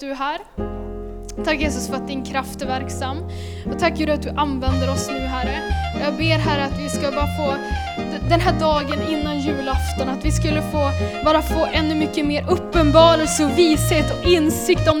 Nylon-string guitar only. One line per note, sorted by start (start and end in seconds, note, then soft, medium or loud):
0.58 1.35 G#3 soft
0.58 1.36 C4 soft
0.58 1.36 F4 soft
0.58 1.37 G#4 medium
1.37 1.61 G#3 soft
1.37 1.62 C4 soft
1.37 1.62 F4 soft
1.37 1.63 G#4 soft
1.61 1.86 G3 medium
1.61 1.87 A#3 soft
1.61 1.88 D#4 soft
1.61 1.87 G4 medium
1.87 2.62 G3 soft
1.87 2.63 A#3 soft
1.87 2.64 D#4 soft
1.87 2.65 G4 soft
2.62 3.63 G#3 medium
2.62 3.64 C4 soft
2.62 3.64 F4 medium
2.62 3.65 G#4 medium
3.65 4.65 G3 medium
3.65 4.66 A#3 medium
3.65 4.67 D#4 medium
3.65 4.67 G4 medium
4.94 5.13 G#3 medium
4.94 5.13 C4 medium
4.94 5.14 F4 medium
4.94 5.14 G#4 medium
5.43 5.63 G#3 medium
5.43 5.63 C4 medium
5.43 5.64 F4 medium
5.43 5.64 G#4 medium
5.93 6.13 G3 medium
5.93 6.13 A#3 medium
5.93 6.14 D#4 medium
5.93 6.14 G4 medium
6.44 6.64 G3 medium
6.44 6.64 A#3 medium
6.44 6.65 D#4 medium
6.44 6.65 G4 medium
6.93 7.14 G#3 medium
6.93 7.14 C4 medium
6.93 7.14 F4 medium
6.93 7.14 G#4 medium
7.45 7.65 G#3 medium
7.45 7.65 C4 medium
7.45 7.65 F4 medium
7.45 7.66 G#4 medium
7.96 8.16 G3 medium
7.96 8.16 A#3 medium
7.96 8.16 D#4 medium
7.96 8.16 G4 medium
8.46 8.65 G3 medium
8.46 8.66 A#3 medium
8.46 8.66 D#4 medium
8.46 8.66 G4 medium
8.96 9.16 G#3 medium
8.96 9.16 C4 medium
8.96 9.17 F4 medium
8.96 9.17 G#4 medium
9.46 9.66 G#3 medium
9.46 9.66 C4 medium
9.46 9.66 F4 medium
9.46 9.67 G#4 medium
9.96 10.16 G3 medium
9.96 10.17 A#3 medium
9.96 10.17 D#4 medium
9.96 10.17 G4 medium
10.48 10.67 G3 medium
10.48 10.68 A#3 medium
10.48 10.68 D#4 medium
10.48 10.68 G4 medium
10.99 11.18 G#3 medium
10.99 11.18 C4 medium
10.99 11.18 F4 medium
10.99 11.19 G#4 medium
11.49 11.68 G#3 medium
11.49 11.68 C4 medium
11.49 11.68 F4 medium
11.49 11.69 G#4 medium
11.99 12.18 G#3 medium
11.99 12.19 C4 medium
11.99 12.19 F4 medium
11.99 12.19 G#4 medium
12.49 12.68 G#3 medium
12.49 12.68 C4 medium
12.49 12.69 F4 medium
12.49 12.69 G#4 medium
12.98 13.18 A#3 medium
12.98 13.18 C#4 medium
12.98 13.19 F4 medium
12.98 13.19 A#4 medium
13.48 13.68 A#3 medium
13.48 13.68 C#4 medium
13.48 13.68 F4 medium
13.48 13.69 A#4 medium
13.99 14.19 A#3 medium
13.99 14.19 C#4 medium
13.99 14.19 F4 medium
13.99 14.20 A#4 medium
14.48 14.68 A#3 medium
14.48 14.69 C#4 medium
14.48 14.69 F4 medium
14.48 14.69 A#4 medium